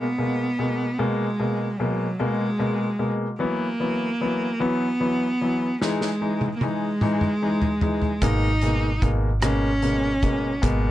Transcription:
0.00 1.00 B3 medium
0.18 0.45 B2 medium
0.18 0.45 G#3 soft
0.18 0.45 A#3 medium
0.59 0.85 B2 medium
0.59 0.85 G#3 soft
0.59 0.85 A#3 medium
0.98 1.25 B2 medium
0.98 1.80 G#3 medium
0.98 1.25 G#3 medium
0.98 1.25 A#3 medium
1.39 1.65 B2 medium
1.39 1.66 G#3 soft
1.39 1.66 A#3 medium
1.79 2.06 B2 medium
1.79 2.22 F#3 medium
1.79 2.05 G#3 soft
1.79 2.06 A#3 medium
2.19 2.46 B2 medium
2.19 2.45 G#3 medium
2.19 3.10 G#3 medium
2.19 2.46 A#3 medium
2.59 2.85 B2 medium
2.59 2.86 G#3 soft
2.59 2.86 A#3 medium
2.99 3.25 B2 soft
2.99 3.26 G#3 soft
2.99 3.26 A#3 medium
3.39 3.65 E3 medium
3.39 3.66 F#3 medium
3.39 4.64 A#3 medium
3.39 3.66 B3 medium
3.80 4.06 E3 soft
3.80 4.06 F#3 soft
3.80 4.06 B3 medium
4.21 4.46 E3 medium
4.21 4.47 F#3 soft
4.21 4.47 B3 medium
4.60 4.86 E3 medium
4.60 4.86 F#3 medium
4.60 4.86 B3 medium
4.60 5.82 B3 medium
5.00 5.26 E3 medium
5.00 5.27 F#3 soft
5.00 5.27 B3 medium
5.41 5.67 E3 medium
5.41 5.67 F#3 soft
5.41 5.67 B3 medium
5.81 6.07 E3 medium
5.81 6.07 G#3 medium
5.81 6.51 G#3 medium
5.81 6.07 D#4 medium
5.81 snare soft
6.01 snare soft
6.21 6.47 E3 soft
6.21 6.47 G#3 soft
6.21 6.47 D#4 medium
6.41 high tom soft
6.56 6.65 A#3 soft
6.61 6.88 E3 medium
6.61 6.88 G#3 soft
6.61 8.25 G#3 medium
6.61 6.88 D#4 medium
6.61 high tom medium
7.01 7.28 E3 medium
7.01 7.28 G#3 medium
7.01 7.28 D#4 medium
7.01 mid tom medium
7.21 mid tom medium
7.42 7.68 E3 soft
7.42 7.68 G#3 soft
7.42 7.68 D#4 medium
7.62 floor tom medium
7.81 8.08 E3 soft
7.81 8.08 G#3 soft
7.81 8.08 D#4 medium
7.81 floor tom medium
8.02 floor tom medium
8.21 8.98 G#1 medium
8.21 8.48 B2 medium
8.21 8.48 G#3 medium
8.21 8.48 A#3 medium
8.21 9.03 D#4 medium
8.21 kick medium
8.21 closed hi-hat medium
8.61 8.88 B2 medium
8.61 8.88 G#3 soft
8.61 8.89 A#3 medium
8.61 closed hi-hat soft
9.02 10.59 G#1 medium
9.02 9.28 B2 medium
9.02 9.28 G#3 soft
9.02 9.29 A#3 medium
9.02 kick medium
9.02 closed hi-hat soft
9.42 9.68 B2 medium
9.42 9.69 G#3 medium
9.42 9.69 A#3 medium
9.42 10.65 C#4 medium
9.42 cross-stick medium
9.42 closed hi-hat medium
9.82 10.09 B2 medium
9.82 10.09 G#3 soft
9.82 10.09 A#3 medium
9.82 closed hi-hat soft
10.22 10.49 B2 medium
10.22 10.49 G#3 soft
10.22 10.49 A#3 medium
10.22 kick medium
10.22 closed hi-hat soft
10.62 10.91 G#1 medium
10.62 10.89 B2 medium
10.62 10.89 G#3 medium
10.62 10.89 A#3 medium
10.62 10.91 B3 medium
10.62 kick medium
10.62 closed hi-hat medium

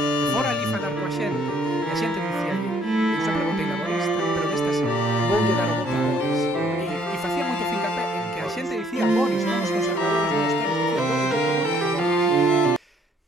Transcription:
0.00 0.30 D3 medium
0.00 0.78 D5 loud
0.00 0.80 F6 medium
0.28 0.47 C3 medium
0.46 0.62 A#2 medium
0.63 0.80 A2 medium
0.80 1.34 D3 medium
0.80 0.96 D4 medium
0.80 2.80 A#4 medium
0.97 1.04 E4 medium
1.14 1.33 F4 medium
1.31 1.51 C3 medium
1.31 1.50 A4 medium
1.48 1.83 D3 medium
1.48 1.65 G4 medium
1.66 1.84 F4 medium
1.83 2.16 E3 medium
1.83 2.33 E4 medium
2.17 2.52 F3 medium
2.33 2.49 D4 medium
2.50 2.84 G3 medium
2.50 2.57 E4 medium
2.67 2.83 F4 medium
2.84 3.17 A3 medium
2.84 3.36 E4 medium
2.84 3.84 A4 medium
3.18 3.53 E3 medium
3.34 3.52 D4 medium
3.52 3.84 G3 medium
3.52 3.87 E4 medium
3.85 4.17 F3 medium
3.85 4.21 F4 medium
3.85 4.84 D5 medium
4.18 4.51 E3 medium
4.18 4.54 G4 medium
4.51 4.88 D3 medium
4.51 4.85 A4 medium
4.86 5.36 A#2 medium
4.86 5.21 G4 medium
4.86 5.85 D5 medium
4.86 5.83 A#5 medium
5.19 5.53 F4 medium
5.36 5.54 A2 medium
5.52 5.85 A#2 medium
5.52 5.86 D4 medium
5.86 6.20 C3 medium
5.86 6.05 E4 medium
5.86 6.87 C5 medium
5.86 6.22 A5 medium
6.04 6.22 F4 medium
6.20 6.54 D3 medium
6.20 6.37 G4 medium
6.20 6.56 G5 medium
6.37 6.54 A4 medium
6.54 6.88 E3 medium
6.54 6.62 G4 medium
6.54 6.90 E5 medium
6.71 6.78 F4 medium
6.88 8.58 F3 medium
6.88 7.05 A4 medium
6.88 8.58 F5 medium
6.88 8.62 A5 medium
7.06 7.13 G4 medium
7.23 7.42 F4 medium
7.40 7.59 E4 medium
7.57 7.77 F4 medium
7.75 7.91 G4 medium
7.92 8.43 A4 medium
8.44 8.51 G4 medium
8.61 8.80 F4 medium
8.78 8.95 E4 medium
8.95 9.27 A3 medium
8.95 9.43 F4 medium
8.95 9.49 C5 medium
8.95 9.04 C6 medium
9.02 9.11 A#5 medium
9.09 9.99 C6 medium
9.29 9.65 G3 medium
9.46 9.63 E4 medium
9.46 9.65 D5 medium
9.63 9.96 F3 medium
9.63 9.96 F4 medium
9.63 9.80 C5 medium
9.81 9.97 D5 medium
9.97 10.32 E3 medium
9.97 10.30 G4 medium
9.97 10.33 E5 medium
9.97 10.98 A#5 medium
10.30 10.64 D3 medium
10.30 10.64 A4 medium
10.30 10.66 F5 medium
10.64 11.00 E3 medium
10.64 11.00 A#4 medium
10.64 10.99 D5 medium
10.98 11.33 C3 medium
10.98 11.33 C5 loud
10.98 11.31 E5 medium
10.98 11.97 G5 medium
11.31 11.64 D3 medium
11.31 11.67 A#4 medium
11.31 11.64 F5 medium
11.65 12.00 E3 medium
11.65 11.83 A4 loud
11.65 12.00 G5 medium
11.81 11.98 G4 medium
11.98 12.31 F3 medium
11.98 12.76 F4 loud
11.98 12.48 F5 medium
11.98 12.76 A5 medium
12.31 12.67 D3 medium
12.48 12.67 E5 medium
12.65 12.76 C3 medium
12.65 12.76 D5 medium

